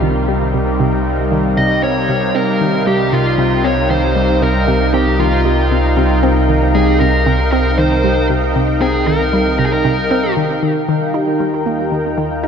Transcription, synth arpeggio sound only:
0.02 D#3
0.28 G3
0.54 C3
0.80 C3
1.32 D#3
1.58 C3
1.83 C4
2.09 C3
2.35 C4
2.61 D#3
2.87 G3
3.13 C3
3.38 C3
3.64 C4
3.90 D#3
4.16 G3
4.42 C3
4.68 C3
4.94 C4
5.19 D#3
5.45 G3
5.71 C3
5.97 C3
6.23 C4
6.49 D#3
6.75 G3
7.01 C3
7.26 C3
7.52 C4
7.78 D#3
8.04 G3
8.30 C3
8.56 C3
8.81 C4
9.07 D#3
9.33 G3
9.59 C3
9.85 C3
10.11 C4
10.37 D#3
10.63 D#3
10.88 D#3
11.14 D#4
11.40 G3
11.66 A#3
11.92 D#3
12.18 D#3
12.44 D#4

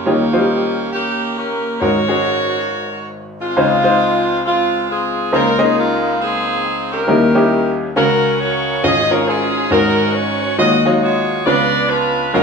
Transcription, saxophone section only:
Already playing: A#3 C#4 G4
0.93 A#3 C#4 G4
1.37 C#4 G4 A#4
1.80 F#4 A#4 C#5
3.41 G#3 C4 F4
4.46 G#3 C4 F4
4.90 C4 F4 G#4
5.34 D#4 F4 A#4
5.62 G#4
5.78 G#3 A#3 F4
6.21 C4 D#4 G#4
6.92 C#4 G4 A#4
7.96 C#4 F#4 A#4
8.40 F#4 A#4 C#5
8.83 G#4 D#5
9.11 C#5
9.28 C#4 F4 G#4
9.72 C#4 F#4 A#4
10.14 C#5
10.42 C#5
10.58 F#4 G#4 D#5
10.85 D#5
11.02 F4 F#4 C#5
11.45 F4 B4 D5
11.89 D4 F4 B4
12.33 C#4 F4 A#4

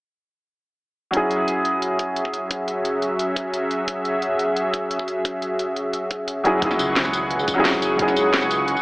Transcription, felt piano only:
1.11 F#3 C#4 E4
1.16 G#4
6.44 F#3 C#4 E4 G#4
6.59 F#3 C#4 E4
6.65 G#4
7.54 F#3 C#4 E4
7.60 G#4
7.96 F#3 C#4 E4
8.02 G#4

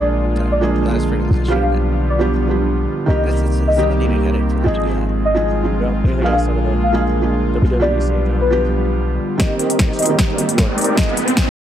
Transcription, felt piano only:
Already playing: F3 G#3 A#3 D4 G#4
0.61 F3 G#3 A#3 D4 G#4
0.90 F3 G#3 A#3 D4 G#4
1.48 F3 G3 B3 D4 G4
2.19 F3 G3 B3 D4 G4
2.47 F3 G3 B3 D4 G4
3.06 D#3 G3 A#3 C4 G4
3.77 D#3 G3 A#3 C4 G4
4.05 D#3 G3 A#3 C4 G4
4.64 F3 G#3 C4 D#4
4.68 G#4
5.35 F3 G#3 C4 D#4 G#4
5.64 F3 G#3 C4 D#4 G#4
6.22 F3 G#3 A#3 D4 G#4
6.92 F3 G#3 A#3 D4 G#4
7.21 F3 G#3 A#3 D4 G#4
7.80 F3 G3 B3 D4
7.84 G4
8.50 F3 G3 B3 D4 G4
9.38 D#3 G3 A#3 C4
9.42 G4
10.08 D#3 G3 A#3 C4 G4
10.36 D#3 G3 A#3 C4
10.40 G4
10.95 F3 G#3 C4 D#4
10.99 G#4

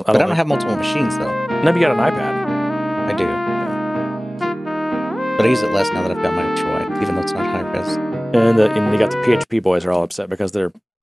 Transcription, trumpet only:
0.52 F4
0.75 D#4
1.25 C5
1.48 A#4
1.85 G#4
2.20 G4
2.45 D4
2.70 D#4
3.17 F4
3.67 D#4
4.41 F4
4.66 D#4
5.16 C5
5.79 A#4
6.09 A#4
6.15 A4
6.90 G4
7.38 F4
7.62 D#4
8.35 F4
8.60 D#4
9.09 B4
9.34 A#4

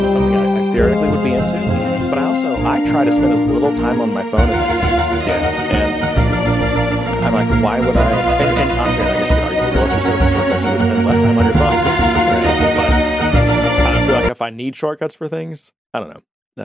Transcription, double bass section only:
0.18 C2
0.79 F1
1.08 F1
1.38 F1
1.68 F1
1.98 F1
2.57 A#1
2.87 A#1
3.17 A#1
3.46 A#1
3.77 A#1
4.37 D#2
4.53 D#2
4.67 D#2
4.82 D#2
4.97 D#2
5.12 D#2
5.26 D#2
5.43 D#2
5.57 D#2
5.72 D#2
6.02 D#2
6.16 A#1
6.32 A#1
6.46 A#1
6.60 A#1
6.76 A#1
6.91 A#1
7.05 A#1
7.20 A#1
7.36 A#1
7.51 A#1
7.81 A#1
7.96 B1
8.11 B1
8.26 B1
8.41 B1
8.56 B1
8.72 B1
8.86 B1
9.01 B1
9.16 B1
9.31 B1
9.60 B1
9.76 F#2
9.91 F#2
10.06 F#2
10.20 F#2
10.35 F#2
10.50 F#2
10.65 F#2
10.80 F#2
10.96 F#2
11.10 F#2
11.41 F#2
11.55 D#2
11.70 D#2
11.85 D#2
12.00 D#2
12.14 D#2
12.30 D#2
12.44 D#2
12.60 D#2
12.76 D#2
12.91 D#2
13.20 D#2
13.35 A#1
13.49 A#1
13.64 A#1
13.79 A#1
13.93 A#1
14.07 A#1
14.23 A#1

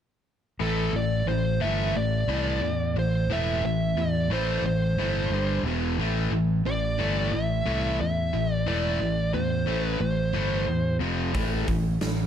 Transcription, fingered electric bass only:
0.60 A1
0.93 A1
1.26 A1
1.61 G1
1.95 A1
2.28 C2
2.61 E2
2.94 A1
3.27 E1
3.61 A1
3.95 E2
4.29 A1
4.62 A1
4.96 G1
5.30 G1
5.63 E1
5.98 A1
6.31 A1
6.65 A1
6.99 G1
7.33 A1
7.66 C2
8.00 E2
8.34 A1
8.68 E1
9.00 A1
9.33 E2
9.67 A1
10.00 A1
10.33 G1
10.68 E2
11.01 F1
11.34 A1
11.68 A1
12.02 A1

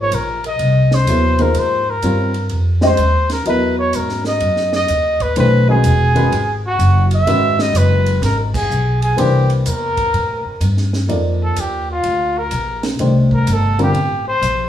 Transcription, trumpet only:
0.00 C#5
0.14 A#4
0.46 D#5
0.94 C5
1.42 A#4
1.59 C5
1.90 A#4
2.86 C5
3.33 A#4
3.48 B4
3.79 C#5
3.95 A#4
4.27 D#5
4.75 D#5
5.22 B4
5.39 B4
5.70 G#4
6.66 F#4
7.14 E5
7.61 D#5
7.77 B4
8.24 A#4
8.55 G#4
9.03 G#4
9.20 G4
9.67 A#4
11.43 A4
11.60 G4
11.91 F4
12.38 A#4
13.33 A#4
13.53 A4
13.82 G4
14.28 C5

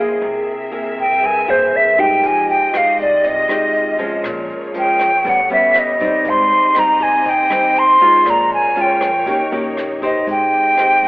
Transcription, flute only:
1.00 G5
1.26 G#5
1.50 C5
1.76 E5
2.00 G5
2.27 G#5
2.50 G5
2.77 F5
3.01 D5
3.28 D#5
4.79 G5
5.29 F#5
5.53 E5
5.79 D#5
6.29 C6
6.79 A#5
7.03 G#5
7.29 G5
7.79 C6
8.30 A#5
8.54 G#5
8.81 G5
10.05 D#5
10.31 G5

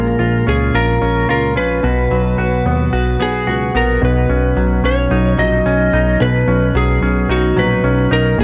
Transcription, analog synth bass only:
Already playing: A#1
0.20 A#1
0.47 C#2
0.75 A#1
1.02 A#1
1.30 C#2
1.57 A#1
1.84 B1
2.11 B1
2.39 B1
2.66 D#2
2.93 B1
3.20 B1
3.47 C#2
3.75 A#1
4.02 B1
4.29 B1
4.57 B1
4.84 B1
5.11 B1
5.38 A#1
5.66 B1
5.93 B1
6.20 B1
6.48 B1
6.75 B1
7.02 B1
7.29 B1
7.57 A#1
7.84 B1
8.11 B1
8.38 A#1

